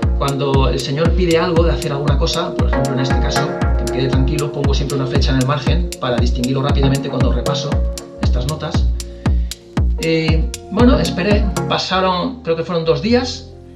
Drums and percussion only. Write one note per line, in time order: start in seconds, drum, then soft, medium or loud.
0.03 kick loud
0.28 closed hi-hat medium
0.54 kick loud
0.80 closed hi-hat medium
1.05 kick loud
1.31 closed hi-hat medium
1.56 kick loud
1.82 closed hi-hat medium
2.08 kick loud
2.33 closed hi-hat medium
2.59 kick loud
2.85 closed hi-hat medium
3.10 kick loud
3.36 closed hi-hat medium
3.62 kick loud
3.87 closed hi-hat medium
4.13 kick loud
4.39 closed hi-hat medium
4.64 kick loud
4.90 closed hi-hat medium
5.15 kick loud
5.41 closed hi-hat medium
5.67 kick loud
5.92 closed hi-hat medium
6.18 kick loud
6.44 closed hi-hat medium
6.69 kick loud
6.95 closed hi-hat medium
7.20 kick loud
7.46 closed hi-hat medium
7.72 kick loud
7.97 closed hi-hat medium
8.23 kick loud
8.49 closed hi-hat medium
8.74 kick loud
9.00 closed hi-hat medium
9.26 kick loud
9.51 closed hi-hat medium
9.77 kick loud
10.03 closed hi-hat medium
10.28 kick loud
10.54 closed hi-hat medium
10.80 kick loud
11.05 closed hi-hat medium
11.31 kick loud
11.56 closed hi-hat medium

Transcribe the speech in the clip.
Cuando el Señor pide algo de hacer alguna cosa, por ejemplo en este caso, que me quede tranquilo, pongo siempre una flecha en el margen para distinguirlo rápidamente cuando repaso estas notas. Eh, bueno, esperé, pasaron, creo que fueron dos días,